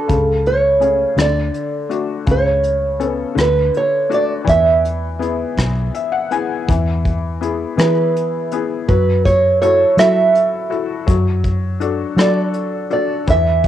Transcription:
Already playing: D3 D4 F#4 A4
0.08 C#2 C#3, kick, closed hi-hat
0.46 C#5, closed hi-hat
0.80 A3 C#4 G#4, closed hi-hat
1.17 D2 D3, cross-stick, closed hi-hat
1.22 D5
1.54 closed hi-hat
1.89 A3 D4 F#4, closed hi-hat
2.26 C#2 C#3, kick, closed hi-hat
2.31 C#5
2.64 closed hi-hat
3.00 B3 C#4 A4, closed hi-hat
3.08 B4
3.35 D2 D3, cross-stick, closed hi-hat
3.41 B4
3.74 C#5, closed hi-hat
4.10 A3 D4 F#4, closed hi-hat
4.14 D5
4.45 E2 E3, kick, closed hi-hat
4.49 E5
4.85 closed hi-hat
5.19 B3 E4 G#4, closed hi-hat
5.57 B1, kick, cross-stick, closed hi-hat
5.95 E5, closed hi-hat
6.12 F#5
6.31 B3 E4 G#4 G#5, closed hi-hat
6.68 E2 E3, kick, closed hi-hat
7.05 kick, closed hi-hat
7.41 B3 E4 G#4, closed hi-hat
7.77 E3 B3 E4 G#4 B4, cross-stick, closed hi-hat
8.17 closed hi-hat
8.51 B3 E4 G#4, closed hi-hat
8.88 F#2 F#3 B4, kick, closed hi-hat
9.25 C#5, kick, closed hi-hat
9.62 E4 F#4 A4 C#5, closed hi-hat
9.97 F#3 E4 F#4 A4 E5, cross-stick, closed hi-hat
10.35 closed hi-hat
10.70 E4 F#4 A4, closed hi-hat
11.07 F#2 F#3, kick, closed hi-hat
11.44 kick, closed hi-hat
11.80 D4 F#4 A4, closed hi-hat
12.17 F#3 D4 F#4 A4, cross-stick, closed hi-hat
12.21 D5
12.54 closed hi-hat
12.90 D4 F#4 A4 D5, closed hi-hat
13.27 E2 E3 E5, kick, closed hi-hat
13.64 closed hi-hat

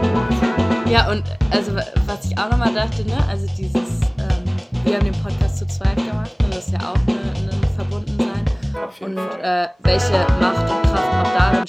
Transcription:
Already playing: A3 B3 E4 G#4
0.01 F#2 A4, muted clean electric guitar stroke, snare
0.14 B1 A3 E4 G#4 B4, snare
0.29 C#2 F#4, snare
0.41 A3 B3 E4 F#4 G#4 B4, snare
0.48 A4
0.57 F#2 E4, muted clean electric guitar stroke, snare
0.69 A3 E4 G#4 B4, snare
0.85 G1, muted clean electric guitar stroke, snare
0.97 F#1, kick, closed hi-hat
1.13 closed hi-hat
1.25 closed hi-hat
1.41 C#2, kick, snare, closed hi-hat
1.54 snare
1.68 A1, closed hi-hat
1.81 closed hi-hat
1.96 C#2, kick, closed hi-hat
2.08 muted fingered electric bass stroke, closed hi-hat
2.24 F#2, closed hi-hat
2.36 snare, closed hi-hat
2.52 B1, kick, closed hi-hat
2.65 snare
2.79 C#2, snare, closed hi-hat
2.91 G#1, closed hi-hat
3.06 G1, snare, closed hi-hat
3.19 F#1, kick, closed hi-hat
3.35 closed hi-hat
3.47 closed hi-hat
3.61 C#2, closed hi-hat
3.75 snare
3.89 A1, closed hi-hat
4.02 kick, closed hi-hat
4.17 C#2, closed hi-hat
4.30 kick, closed hi-hat
4.45 F#2, snare, closed hi-hat
4.58 closed hi-hat
4.72 B1, snare, closed hi-hat
4.86 snare
5.01 C#2, kick, snare, closed hi-hat
5.13 G#1, closed hi-hat
5.29 G1, snare, closed hi-hat
5.41 F#1, kick, closed hi-hat
5.57 closed hi-hat
5.69 closed hi-hat
5.85 C#2, kick, snare, closed hi-hat
5.97 snare
6.12 A1, closed hi-hat
6.25 closed hi-hat
6.40 C#2, kick, snare, closed hi-hat
6.52 muted fingered electric bass stroke, closed hi-hat
6.68 F#2, closed hi-hat
6.80 snare, closed hi-hat
6.96 B1, kick, closed hi-hat
7.08 snare
7.23 C#2, snare, closed hi-hat
7.35 G#1, closed hi-hat
7.51 G1, snare, closed hi-hat
7.63 F#1, kick, closed hi-hat
7.78 snare
7.91 closed hi-hat
8.07 C#2, closed hi-hat
8.19 snare
8.34 A1, closed hi-hat
8.46 kick, closed hi-hat
8.62 C#2, closed hi-hat
8.75 G#3 E4 B4
9.17 A3 G#4 C#5
9.84 F#1 A3 B3 E4 G#4, kick, crash
10.00 B3, closed hi-hat
10.13 A3 C#4 E4 G#4 B4, closed hi-hat
10.29 C#2, kick, snare, closed hi-hat
10.40 A3 B3 E4 B4, muted clean electric guitar stroke, snare
10.56 A1, muted clean electric guitar stroke, closed hi-hat
10.69 A3 E4 G#4 B4, closed hi-hat
10.84 C#2 A3 E4 G#4 B4, kick, snare, closed hi-hat
10.95 A3 B3 E4 F#4 G#4 A#4 B4, muted fingered electric bass stroke, closed hi-hat
11.02 B4
11.12 F#2, muted clean electric guitar stroke, closed hi-hat
11.23 A3 E4 F#4 G#4 B4, snare, closed hi-hat
11.40 B1, muted clean electric guitar stroke, kick, closed hi-hat
11.50 A3 B3 E4 G#4 B4, snare

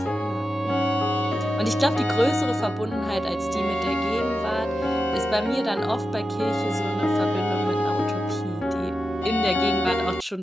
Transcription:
Already playing: G#5
0.06 G#2 F#3 G#3 C#4 G#4 C#5
0.69 C#4 F#5
1.01 G#4
1.31 D#4 D#5
1.62 D#5
1.95 G#4 D#5 F#5
2.27 D#4
2.59 G#4
2.91 D#2 D#3 C#4 C#5
3.55 F#4 F5
3.87 C#4
4.18 A#4 D#5
4.51 C5 C#5
4.82 C#4 F#5
5.13 A#4
5.46 C#4 A#4
5.77 G#2 G#3 G#4
6.40 C#4
6.44 F5
6.72 G#4
6.97 F5
7.03 D#4 D#5
7.36 F#5
7.67 G#4 G#5
7.99 D#4
8.30 G#4
8.61 D#2 D#3 C#4 F#4
9.23 F#4 F#5
9.55 C#4
9.87 A#4 F5

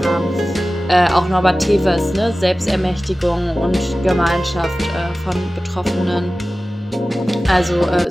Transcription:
Already playing: G#3 C4 C#4 F4 A#4
0.02 F#2 C5, kick, ride
0.39 G#4
0.55 F2 G#4, kick, snare, hi-hat pedal, ride
1.08 D#2 F#4, kick, ride
1.43 F#3 C#4 D#4 A#4
1.61 C#2, kick, snare, hi-hat pedal, ride
1.98 ride
2.14 F2, kick, ride
2.67 C#2, kick, snare, hi-hat pedal, ride
3.03 ride
3.20 A#1, kick, ride
3.56 G#3 C4 C#4 F4 A#4
3.73 C2, kick, snare, hi-hat pedal, ride
4.09 G#4, ride
4.26 C#2 C5, kick, ride
4.64 A#4
4.79 D#2 A#4, kick, snare, hi-hat pedal, ride
5.15 ride
5.32 F2 G#4, kick, ride
5.85 F#2 G#3 C4 C#4 F4 A#4, kick, snare, hi-hat pedal, ride
6.38 G#2, kick, ride
6.91 A#2 G#3 C4 C#4 F4 A#4, hi-hat pedal
7.10 snare
7.28 snare
7.45 D#2, kick, crash
7.81 C#4 D#4 F4 F#4 A#4, snare
7.98 F2, kick, snare, hi-hat pedal, ride

